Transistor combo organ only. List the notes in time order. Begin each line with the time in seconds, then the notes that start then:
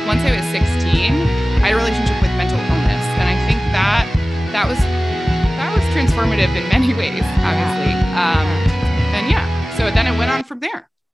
Already playing: E4
0.30 G#4
0.95 A#4
1.51 A#4
1.60 G#4
2.26 F#4
2.58 G#4
4.81 F#4
5.45 A#4
6.12 B4
7.38 F#4
8.03 A#4
8.68 B4
9.98 E4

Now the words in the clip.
once I was 16, I had a relationship with mental illness. And I think that that was that was transformative in many ways, Yeah. obviously. Um Yeah. and yeah, so then it went on from there.